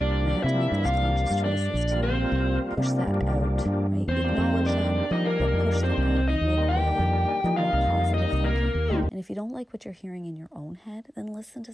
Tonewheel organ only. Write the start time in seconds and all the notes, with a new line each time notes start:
Already playing: F3 G3 A#3 D4
0.45 F3 G3 A#3 D4
1.91 F3 G3 A#3 F4
2.21 F3 G3 A#3 F4
2.78 F3 G3 A#3 D4
4.24 F3 G3 A#3 D4
4.37 D#3 G3 A#3 C4
5.11 D#3 G3 A#3 D4
6.57 D#3 G3 A#3 C4
6.86 D#3 G3 A#3 D4
7.45 D#3 G3 A#3 D#4
8.90 D#3 G3 A#3 C4